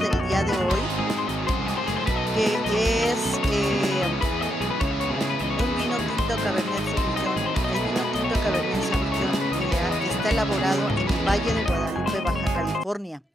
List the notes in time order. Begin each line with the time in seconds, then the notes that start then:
Already playing: B2 F#3 D#4 F#4
0.01 D#5
0.11 A1 F#4 A4, kick, mid tom
0.19 B1 C#5
0.31 B2 F#4, floor tom
0.39 A1 A4
0.49 F#4 B4, snare
0.58 A1 G#4 A4
0.68 G#1 G#2 D#3 F#3 D#4 C5, kick, crash
0.73 C4 F#4 G#4
0.79 D#5
0.88 C4 C5, closed hi-hat
0.98 G#2 G#4
1.10 snare, closed hi-hat
1.18 C5
1.28 G#1 G#3 D#5, closed hi-hat
1.38 C#5
1.47 F#2 G#2 D#3 F#3 C4 C5, kick, closed hi-hat
1.51 F#4 G#4
1.58 C2
1.66 G#2 D#5, snare, closed hi-hat
1.77 C5
1.87 F#1 A2 G#4, snare, closed hi-hat
1.96 C5
2.06 B1 B2 D#3 F#3 B3 D#4 B4, kick, closed hi-hat
2.10 D#4 A4
2.16 D#5
2.26 A3 B4, closed hi-hat
2.35 B2 G#4
2.46 snare, closed hi-hat
2.55 B4
2.64 B1 F#3 D#5, snare, closed hi-hat
2.74 C#5
2.83 D#4 A4 B4, kick, closed hi-hat
2.87 B2 D#3 F#3 B3
2.96 D#2
3.03 A3 D#5, closed hi-hat
3.13 B4
3.23 B1 F#2 A4, closed hi-hat
3.34 C#5
3.43 C#2 C#3 G#3 C#4 E4 C#5, kick, closed hi-hat
3.47 E4 G#4
3.53 E5
3.63 B3 C#5, closed hi-hat
3.72 C#3 G#4
3.83 snare, closed hi-hat
3.91 B4
4.02 C#2 E3 D#5, closed hi-hat
4.12 C#5
4.21 C#3 G#3 C#4 E4 B4, kick, closed hi-hat
4.26 G#4
4.31 E2
4.41 A3 D#5, closed hi-hat
4.51 B3 C#5
4.60 B1 G#2 G#4, closed hi-hat
4.70 B4
4.80 C#2 C#3 G#3 C#4 E4 G#4 C#5, kick, closed hi-hat
4.91 E5
5.00 B3 C#5, closed hi-hat
5.10 C#3 G#4
5.21 snare, closed hi-hat
5.30 B4
5.39 C#2 E3 D#5, closed hi-hat
5.50 C#5
5.58 C#3 G#3 C#4 E4 G#4 B4, kick, closed hi-hat
5.62 C#3
5.69 E2
5.79 B2 D#5, snare, closed hi-hat
5.90 C#5
5.98 D#2 A2 G#4, closed hi-hat
6.09 B4
6.17 G#1 G#2 D#3 F#3 C4 D#4 C5, kick, closed hi-hat
6.28 D#5
6.37 A3 C5, snare, closed hi-hat
6.47 G#2 C4 G#4
6.58 snare, closed hi-hat
6.68 C5
6.76 G#1 G#3 D#5, closed hi-hat
6.87 C#5
6.94 G#2 D#3 F#3 C4 D#4 C5, kick, closed hi-hat
7.06 C2
7.16 C4 D#5, closed hi-hat
7.26 C5
7.36 A1 D#3 G#4, closed hi-hat
7.46 C5
7.54 B1 B2 F#3 A3 D#4 B4, kick, closed hi-hat
7.59 D#4
7.64 D#5
7.75 A3 B4, closed hi-hat
7.85 B2 G#4
7.96 snare, closed hi-hat
8.04 B4
8.14 B1 F#3 D#5, closed hi-hat
8.24 C#5
8.33 F#3 A3 D#4 B4, kick, closed hi-hat
8.37 B2
8.44 D#2
8.54 A3 D#5, closed hi-hat
8.63 B4
8.72 C2 F#2 A4, closed hi-hat
8.83 C#5
8.91 C#2 C#3 E3 G#3 C#4 E4 C#5, kick, closed hi-hat
9.02 E5
9.12 A3 C#5, snare, closed hi-hat
9.21 C#3 B3 G#4
9.33 snare, closed hi-hat
9.41 B4
9.51 C#2 E3 D#5, closed hi-hat
9.61 C#5
9.70 C#3 E3 G#3 C#4 B4, kick, snare, closed hi-hat
9.74 E4
9.81 E2
9.91 B3 D#5, closed hi-hat
10.01 C#5
10.10 B1 G#2 G#4, closed hi-hat
10.20 B4
10.29 C#2 C#3 E3 G#3 E4 C#5, kick, closed hi-hat
10.33 C#4
10.39 E5
10.49 B3 C#5, snare
10.58 C#3 G#4
10.71 snare
10.78 B4
10.87 C#2 E3 D#5, mid tom
10.97 C#5
11.07 C#3 E3 G#3 C#4 B4, kick, snare
11.11 C#3
11.18 E2
11.26 B2 D#5, kick
11.37 C#5
11.47 A1 A2 G#4, floor tom
11.57 B4
11.66 G#1 G#2 C4 D#4 D#5, kick, closed hi-hat
11.70 F#4
11.86 D#4 C5, closed hi-hat
11.96 F#1 G#4
12.06 G#3 C5, snare, closed hi-hat
12.15 D#5
12.25 F#1 C5, kick, closed hi-hat
12.36 C#5
12.46 G#4, kick, snare, closed hi-hat
12.55 G#1 C5
12.65 D#3 G#4, snare, closed hi-hat
12.75 C5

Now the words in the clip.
del día de hoy, que es eh, un vino tinto Cabernet Sauvignon. El vino tinto Cabernet Sauvignon LA está elaborado en Valle de Guadalupe, Baja California.